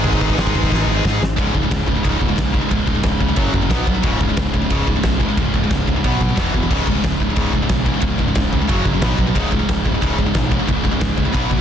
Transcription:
Already playing: G#2 D#3 G#3 D#4 G#4 B4
0.03 G#1 D#4 G#4, kick, china
0.10 D#4 G#4, kick
0.17 D#4 G#4
0.21 G#1, kick
0.25 D#4 G#4
0.30 kick
0.34 G#2 D#4 G#4
0.38 G#1 D#3 G#3, kick, snare, china
0.42 D#4 G#4
0.47 D#4 G#4, kick
0.55 G#1 D#4 G#4, kick
0.64 D#4 G#4, kick
0.71 G#1 D#4 G#4, kick, snare
0.81 D#4 G#4
0.86 G#1 D#4 G#4
0.97 D#4 G#4
1.05 G#2 D#4 G#4, kick, snare
1.12 D#4 G#4
1.21 G#1, snare
1.37 C#1 C#2 G#2 C#3, kick, ride bell
1.54 C#1 C#2 G#2, kick
1.63 C#2 G#2
1.71 C#1 C#2 G#2, kick, snare, ride bell
1.86 C#1 C#2 G#2, kick
1.95 C#2 G#2
2.03 C#1 C#2 G#2 C#3, kick, ride bell
2.19 C#1 C#2 G#2, kick
2.28 C#2 G#2
2.36 B1 C#2 G#2, kick, snare, ride bell
2.53 C#2 G#2 C#3, kick
2.61 C#2 G#2
2.69 C#1 C#2 G#2, kick, ride bell
2.73 C#3
2.87 C#1 C#2 G#2, kick
2.95 C#2 G#2
3.03 C#1 C#2 G#2, kick, snare, ride bell
3.20 C#2 G#2, kick
3.29 C#2 G#2
3.36 F#1 F#2 C#3 F#3, kick, ride bell
3.53 F#1 F#2 C#3, kick
3.62 F#2 C#3
3.69 B1 B2 F#3 B3, kick, snare, ride bell
3.87 B1 B2 F#3, kick
3.94 B2 F#3
4.02 C#1 C#2 G#2 C#3, kick, ride bell
4.20 C#1 C#2 G#2, kick
4.29 C#2 G#2
4.37 C#1 C#2 G#2, kick, snare, ride bell
4.53 C#1 C#2 G#2, kick
4.62 C#2 G#2
4.70 C#1 C#2 G#2 C#3, kick, ride bell
4.87 C#1 C#2 G#2, kick
4.96 C#2 G#2
5.03 B1 C#2 G#2, kick, snare, ride bell
5.20 C#2 G#2 C#3, kick
5.24 C#2
5.29 C#2 G#2
5.37 C#1 C#2 G#2, kick, ride bell
5.42 C#3
5.54 C#1 C#2 G#2, kick
5.64 C#2 G#2
5.71 C#1 C#2 G#2, kick, snare, ride bell
5.87 C#2 G#2, kick
5.96 C#2 G#2
6.04 B1 B2 F#3 B3, kick, ride bell
6.21 B1 B2 F#3, kick
6.28 B2 F#3
6.36 E1 E2 B2 E3, kick, snare, ride bell
6.52 E1 E2 B2, kick
6.62 E2 B2
6.70 C#1 C#2 G#2 C#3, kick, crash
6.86 C#1 C#2 G#2, kick
6.95 C#2 G#2
7.04 C#1 C#2 G#2, kick, snare, ride bell
7.20 C#1 C#2 G#2, kick
7.30 C#2 G#2
7.36 C#1 C#2 G#2 C#3, kick, ride bell
7.53 C#1 C#2 G#2, kick
7.62 C#2 G#2
7.69 B1 C#2 G#2, kick, snare, ride bell
7.85 C#2 G#2 C#3, kick
7.94 C#2 G#2
8.00 C#1 C#2 G#2, kick, ride bell
8.05 C#3
8.18 C#1 C#2 G#2, kick
8.27 C#2 G#2
8.35 C#1 C#2 G#2, kick, snare, ride bell
8.53 C#2 G#2, kick
8.61 C#2 G#2
8.68 F#1 F#2 C#3 F#3, kick, ride bell
8.85 F#1 F#2 C#3, kick
8.94 F#2 C#3
9.01 B1 B2 F#3 B3, kick, snare, ride bell
9.18 B1 B2 F#3, kick
9.27 B2 F#3
9.35 C#1 C#2 G#2 C#3, kick, ride bell
9.51 C#1 C#2 G#2, kick
9.59 C#2 G#2
9.69 C#1 C#2 G#2, kick, snare, ride bell
9.85 C#1 C#2 G#2, kick
9.94 C#2 G#2
10.02 C#1 C#2 G#2 C#3, kick, ride bell
10.18 C#1 C#2 G#2, kick
10.26 C#2 G#2
10.35 B1 C#2 G#2, kick, snare, ride bell
10.50 C#2 G#2 C#3, kick
10.59 C#2 G#2
10.67 C#1 C#2 G#2 C#3, kick, ride bell
10.84 C#1 C#2 G#2, kick
10.92 C#2 G#2
11.01 C#1 C#2 G#2, kick, snare, ride bell
11.17 C#2 G#2, kick
11.25 C#2 G#2
11.33 B1 B2 F#3 B3, kick, ride bell
11.50 B1 B2 F#3, kick
11.57 F#3

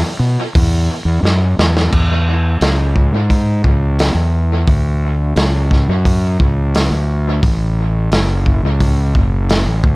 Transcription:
0.19 B2
0.55 E2, kick, open hi-hat
1.05 E2
1.23 F#2, snare
1.59 E2, snare
1.77 snare
1.93 E2, kick, crash
2.61 C#2, snare, open hi-hat
2.96 kick
3.13 G#2
3.30 kick, open hi-hat
3.64 C#2, kick
3.99 snare, open hi-hat
4.14 E2
4.67 D2, kick, open hi-hat
5.36 C#2, snare, open hi-hat
5.71 kick, snare
5.88 F#2
6.05 kick, open hi-hat
6.40 C#2, kick
6.75 snare, open hi-hat
6.91 D2
7.43 A1, kick, open hi-hat
8.12 F#1, snare, open hi-hat
8.46 kick
8.63 C#2
8.80 kick, open hi-hat
9.15 F#1, kick
9.49 snare, open hi-hat
9.65 A1
9.84 D2, kick

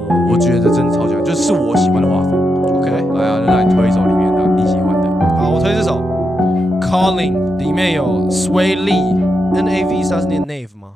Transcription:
Already playing: E2 E3 G4 B4 C5 G5
0.10 F2 G#5
0.30 F3
0.40 D5
0.65 D4 G#4
0.92 D5
1.02 F3
1.19 C#5
1.38 D4
1.47 D5
1.74 F#2 F#5
1.94 C#3
2.03 C#5
2.32 C#4 F#4
2.63 C#5
2.71 C#3
2.91 B4
3.10 C#4
3.20 C#5
3.48 B1 F#5
3.66 F#2
3.77 D5
4.05 D4 F#4
4.33 D5
4.45 F#2
4.66 C#5
4.84 D4
4.93 D5
5.21 E2 G5
5.41 B2
5.51 E5
5.80 G4
6.10 E5
6.19 B2
6.39 F#2 F#5
6.71 E5
7.01 B1 F#5
7.23 F#2
7.34 D5
7.64 D4 F#4
7.97 D5
8.06 F#2
8.29 C#5
8.49 D4
8.59 D5
8.91 B1 F#5
9.11 F#2
9.21 D5
9.51 D4 F#4
9.80 D5
9.91 F#2
10.11 C#5
10.31 D4

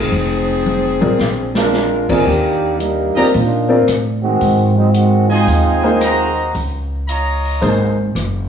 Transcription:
0.00 F3 C4 D#4 G#4
0.12 F1
0.66 high tom
1.01 A1 C4 F4 A#4 D5, high tom
1.19 A#1, snare
1.55 G#3 D4 F4 A#4, snare
1.73 snare
2.09 D#3 F3 A#3 C4 D4 F4 G#4 A#4 D5, kick, crash
2.26 D#2 D#3 A#3 D4 G4
2.80 G3 A#3 D4 D#4, closed hi-hat
3.15 C4 F4 G4 A#4 D5 D#5 A#5, muted upright bass stroke, open hi-hat
3.33 A#2 A#3 D4 D#4 F4, open hi-hat
3.69 C4 F4 A#4 D5
3.87 A2, cross-stick, closed hi-hat
4.23 D#3 G#3 C4 F#4
4.41 G#2, open hi-hat
4.75 F#3 G#3 C4 D#4
4.93 D#3 G#3 C4 F#4, closed hi-hat
5.29 G#3 C4 D#4 F4 G#4 C5 D#5 G#5
5.47 D#2, open hi-hat
5.83 A#3 D#4 G#4 C5
6.01 F#4 C5 D#5 A#5, cross-stick, closed hi-hat
6.55 C#2, open hi-hat
7.08 F4 C#5 D#5 A#5, closed hi-hat
7.45 open hi-hat
7.61 G#1 A#3 D#4 G#4 C5, open hi-hat
8.15 F#1, cross-stick, closed hi-hat

